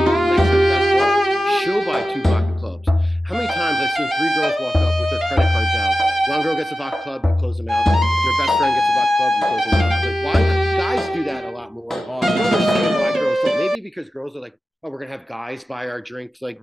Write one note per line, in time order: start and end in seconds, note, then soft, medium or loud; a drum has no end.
0.00 0.86 C4 medium
0.00 1.18 D#4 medium
0.00 0.37 G4 medium
0.05 0.38 F4 medium
0.05 0.44 F4 medium
0.23 riq soft
0.37 1.05 G4 loud
0.37 0.52 G4 medium
0.37 riq medium
0.37 darbuka dum medium
0.45 1.79 F4 medium
0.52 2.21 G4 medium
0.52 riq soft
0.69 riq soft
0.85 riq soft
1.00 riq soft
1.00 darbuka tek medium
1.05 1.20 G#4 loud
1.20 1.43 G4 loud
1.31 riq soft
1.31 darbuka ka soft
1.43 1.57 G#4 loud
1.43 riq soft
1.57 2.24 G4 loud
1.64 darbuka ka soft
1.78 darbuka ka soft
1.93 riq soft
1.93 darbuka tek medium
2.24 riq medium
2.24 darbuka dum medium
2.57 darbuka ka soft
2.87 darbuka dum medium
3.03 darbuka ka soft
3.33 3.50 F5 medium
3.49 3.97 G5 loud
3.49 darbuka tek medium
3.95 4.13 F5 medium
3.95 darbuka ka soft
4.11 4.44 G5 loud
4.43 4.50 D#5 medium
4.43 darbuka tek medium
4.49 4.59 D5 medium
4.57 5.22 D#5 medium
4.75 darbuka dum medium
5.21 5.39 F5 medium
5.37 6.98 G5 loud
5.37 darbuka dum loud
6.00 darbuka tek medium
6.92 darbuka tek medium
7.24 darbuka dum medium
7.70 7.95 G#5 medium
7.86 riq medium
7.86 darbuka dum medium
7.93 8.03 A#5 loud
8.01 8.49 C6 loud
8.01 riq soft
8.01 darbuka ka soft
8.17 riq soft
8.48 8.64 A#5 loud
8.48 riq soft
8.48 darbuka tek medium
8.63 9.60 G#5 loud
8.79 riq soft
8.95 riq soft
8.95 darbuka ka soft
9.41 riq soft
9.41 darbuka tek medium
9.58 9.67 G5 medium
9.67 9.82 G5 medium
9.72 riq medium
9.72 darbuka dum medium
9.80 9.92 F5 medium
9.91 10.04 G5 medium
10.03 11.42 G4 medium
10.03 riq soft
10.34 riq medium
10.34 darbuka dum loud
10.50 riq soft
10.50 darbuka ka soft
10.65 riq soft
10.65 darbuka ka soft
10.82 darbuka ka soft
10.97 riq medium
10.97 darbuka tek medium
11.29 riq soft
11.44 darbuka ka soft
11.59 darbuka ka soft
11.90 riq medium
11.90 darbuka tek medium
12.21 12.29 F5 medium
12.21 12.35 F5 medium
12.21 riq medium
12.21 darbuka tek medium
12.27 12.38 D#5 medium
12.27 riq medium
12.35 13.24 F5 medium
12.35 12.56 F5 medium
12.35 riq medium
12.35 darbuka ka medium
12.44 riq medium
12.51 12.89 D#5 medium
12.51 12.86 D#5 medium
12.51 riq medium
12.51 darbuka tek medium
12.60 riq medium
12.67 riq loud
12.67 darbuka ka medium
12.75 riq loud
12.83 13.46 D5 medium
12.83 13.18 D5 medium
12.83 riq medium
12.98 riq soft
13.15 13.75 C5 medium
13.15 13.49 C5 medium
13.45 13.75 D5 medium
13.45 riq soft